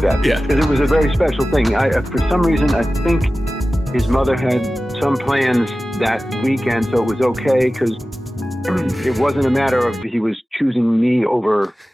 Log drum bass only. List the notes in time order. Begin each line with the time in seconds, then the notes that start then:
0.00 G#1
0.11 F#1
0.50 G#1
0.76 F#1
1.02 F#1
1.15 G#1
1.54 A1
2.18 F#1
2.57 G#1
2.83 F#1
3.09 G#1
3.22 G#1
3.35 F#1
3.60 G#1
3.73 G#1
3.98 G#1
4.12 F#1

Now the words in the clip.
that. Yeah. because it was a very special thing. I, uh, for some reason, I think his mother had some plans that weekend, so it was okay because it wasn't a matter of he was choosing me over